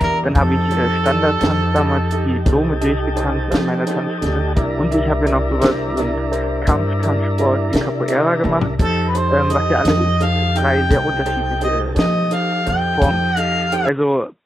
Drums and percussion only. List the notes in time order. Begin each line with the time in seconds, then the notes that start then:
0.01 snare, closed hi-hat
0.35 kick, closed hi-hat
0.71 closed hi-hat
1.06 closed hi-hat
1.41 snare, closed hi-hat
1.76 closed hi-hat
2.11 closed hi-hat
2.46 kick, closed hi-hat
2.82 closed hi-hat
3.17 closed hi-hat
3.52 snare, closed hi-hat
3.87 closed hi-hat
4.22 snare, closed hi-hat
4.57 kick, closed hi-hat
4.92 closed hi-hat
5.27 closed hi-hat
5.62 snare, closed hi-hat
5.97 closed hi-hat
6.33 closed hi-hat
6.67 kick, closed hi-hat
7.03 closed hi-hat
7.38 closed hi-hat
7.73 snare, closed hi-hat
8.08 closed hi-hat
8.44 high tom
8.61 floor tom
8.79 kick, closed hi-hat
9.15 closed hi-hat
9.50 closed hi-hat
9.85 snare, closed hi-hat
10.21 closed hi-hat
10.56 closed hi-hat
10.91 kick, closed hi-hat
11.26 closed hi-hat
11.61 closed hi-hat
11.96 snare, closed hi-hat
12.31 closed hi-hat
12.67 closed hi-hat
13.02 kick, closed hi-hat
13.37 closed hi-hat
13.72 closed hi-hat